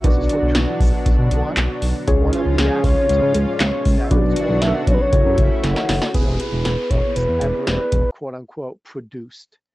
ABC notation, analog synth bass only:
X:1
M:4/4
L:1/16
Q:1/4=118
K:Emix
V:1 name="Analog synth bass" clef=bass
B,,, B,,, z B,,, B,,, z B,,, z B,,, B,, B,,, z B,,, z B,,, z | C,, C,, z C,, C,, z C,, z C,, C, C,, z C,, z C,, z | B,,, B,,, z B,,, B,,, z B,,, z F,,, F,, F,,, z F,,, z F,,, z | E,,, E,,, z E,,, E,,, z E,,, z E,,, E,, E,,, z E,,, z E,,, z |]